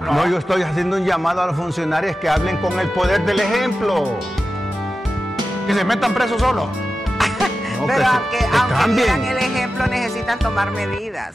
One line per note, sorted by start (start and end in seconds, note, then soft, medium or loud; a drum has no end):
0.00 0.11 E2 medium
0.00 0.31 E3 medium
0.00 2.37 G3 medium
0.00 0.32 E4 soft
0.00 0.33 A4 medium
0.33 1.31 G4 medium
1.36 1.67 A4 medium
1.69 2.06 B4 medium
2.05 2.38 D5 medium
2.36 2.88 G2 medium
2.36 4.37 G2 medium
2.36 2.70 G3 medium
2.36 2.70 B3 medium
2.36 2.71 D4 medium
2.36 4.36 A4 medium
2.36 2.69 A4 medium
2.36 4.35 B4 medium
2.36 2.69 D5 loud
2.36 4.36 A5 medium
2.36 4.36 B5 medium
2.36 kick loud
2.36 closed hi-hat medium
2.70 3.04 B3 soft
2.70 3.04 D4 soft
2.70 3.04 A4 medium
2.70 3.38 B4 loud
2.70 closed hi-hat medium
3.04 3.29 G2 medium
3.04 3.37 G3 medium
3.04 3.38 B3 medium
3.04 3.38 D4 medium
3.04 3.37 A4 medium
3.04 kick medium
3.04 closed hi-hat medium
3.37 4.13 G3 medium
3.37 3.69 G3 medium
3.37 3.70 B3 medium
3.37 3.71 D4 medium
3.37 3.70 A4 medium
3.37 3.71 A4 medium
3.37 snare loud
3.37 closed hi-hat medium
3.70 4.04 G3 medium
3.70 4.04 B3 medium
3.70 4.04 D4 medium
3.70 4.06 G4 medium
3.70 4.03 A4 medium
3.70 closed hi-hat medium
4.04 4.37 B3 soft
4.04 4.21 C4 medium
4.04 4.38 D4 soft
4.04 4.40 F#4 medium
4.04 4.38 A4 medium
4.04 closed hi-hat medium
4.21 4.38 D4 soft
4.37 4.71 G2 medium
4.37 4.89 G2 loud
4.37 4.71 D3 medium
4.37 4.71 E3 medium
4.37 4.71 G3 medium
4.37 4.71 B3 medium
4.37 4.70 E4 medium
4.37 6.37 G4 medium
4.37 4.74 A4 medium
4.37 8.36 E5 medium
4.37 kick loud
4.37 closed hi-hat medium
4.71 5.04 E3 soft
4.71 5.05 G3 soft
4.71 5.06 B3 soft
4.71 5.71 D4 medium
4.71 5.05 E4 medium
4.71 5.07 G4 medium
4.71 closed hi-hat medium
5.05 5.31 G2 medium
5.05 5.38 E3 medium
5.05 5.38 G3 medium
5.05 5.38 B3 medium
5.05 5.37 E4 medium
5.05 5.43 A4 medium
5.05 kick medium
5.05 closed hi-hat medium
5.38 5.73 G2 soft
5.38 5.72 D3 medium
5.38 5.70 E3 medium
5.38 6.15 G3 medium
5.38 5.70 G3 medium
5.38 5.72 B3 medium
5.38 5.72 E4 medium
5.38 5.74 B4 medium
5.38 snare loud
5.38 closed hi-hat medium
5.71 6.05 E3 medium
5.71 6.05 G3 medium
5.71 6.05 B3 medium
5.71 6.35 D4 medium
5.71 6.04 E4 medium
5.71 6.05 D5 medium
5.71 closed hi-hat medium
6.05 6.37 E3 soft
6.05 6.37 G3 soft
6.05 6.39 B3 soft
6.05 6.38 E4 soft
6.05 6.43 C#5 loud
6.05 closed hi-hat medium
6.38 8.39 G2 medium
6.38 6.90 G2 medium
6.38 6.72 G3 medium
6.38 6.72 A3 medium
6.38 6.71 C#4 medium
6.38 6.70 E4 medium
6.38 7.39 A4 medium
6.38 8.39 A4 medium
6.38 8.39 C#6 medium
6.38 kick loud
6.38 closed hi-hat medium
6.65 6.74 D5 medium
6.71 7.05 A3 soft
6.71 7.05 C#4 soft
6.71 7.05 E4 soft
6.71 7.07 C#5 loud
6.71 closed hi-hat medium
7.05 7.32 G2 medium
7.05 7.38 G3 medium
7.05 7.38 A3 medium
7.05 7.38 C#4 medium
7.05 7.37 E4 medium
7.05 7.40 A4 medium
7.05 kick medium
7.05 closed hi-hat medium
7.38 7.70 G3 medium
7.38 8.17 G3 medium
7.38 7.71 A3 medium
7.38 7.72 C#4 medium
7.38 7.72 E4 medium
7.38 8.07 A4 medium
7.38 7.70 C#5 medium
7.38 snare loud
7.38 closed hi-hat medium
7.71 8.06 G3 medium
7.71 8.06 A3 medium
7.71 8.07 C#4 medium
7.71 8.06 C#5 loud
7.71 closed hi-hat medium
7.75 8.05 E4 medium
8.05 8.39 A3 soft
8.05 8.40 E4 medium
8.05 8.40 A4 medium
8.05 8.74 D5 loud
8.05 closed hi-hat medium
8.40 8.73 G2 medium
8.40 8.91 G2 loud
8.40 8.73 D3 medium
8.40 8.74 E3 medium
8.40 8.73 A3 medium
8.40 8.73 D4 medium
8.40 8.72 F#4 medium
8.40 9.07 A4 medium
8.40 10.40 D5 medium
8.40 10.40 F#5 medium
8.40 10.40 E6 medium
8.40 kick loud
8.40 closed hi-hat medium
8.73 9.04 E3 soft
8.73 9.05 A3 soft
8.73 9.06 D4 soft
8.73 9.06 F#4 medium
8.73 9.41 E5 loud
8.73 closed hi-hat medium
9.05 9.33 G2 medium
9.05 9.39 E3 soft
9.05 9.39 A3 medium
9.05 9.39 D4 medium
9.05 9.38 F#4 medium
9.05 10.06 A4 medium
9.05 kick medium
9.05 closed hi-hat medium
9.39 9.74 G2 medium
9.39 9.74 D3 soft
9.39 9.71 E3 medium
9.39 10.17 G3 medium
9.39 9.72 A3 medium
9.39 9.74 D4 medium
9.39 9.73 F#4 medium
9.39 9.75 A4 medium
9.39 snare loud
9.39 closed hi-hat medium
9.73 10.07 E3 medium
9.73 10.06 A3 medium
9.73 10.05 D4 medium
9.73 10.04 F#4 medium
9.73 10.08 B4 medium
9.73 closed hi-hat medium
10.05 10.40 E3 soft
10.05 10.40 A3 soft
10.05 10.40 D4 soft
10.05 10.40 F#4 soft
10.05 10.37 A4 medium
10.05 10.39 D5 medium
10.05 closed hi-hat medium
10.39 10.98 G2 medium
10.39 10.92 G2 medium
10.39 10.74 G3 medium
10.39 10.74 B3 medium
10.39 10.74 D4 medium
10.39 10.98 A4 medium
10.39 10.72 A4 medium
10.39 10.98 B4 medium
10.39 10.75 D5 loud
10.39 10.98 A5 medium
10.39 10.98 B5 medium
10.39 kick loud
10.39 closed hi-hat medium
10.73 10.98 B3 soft
10.73 10.98 D4 soft
10.73 10.98 A4 soft
10.73 10.98 B4 medium
10.73 closed hi-hat medium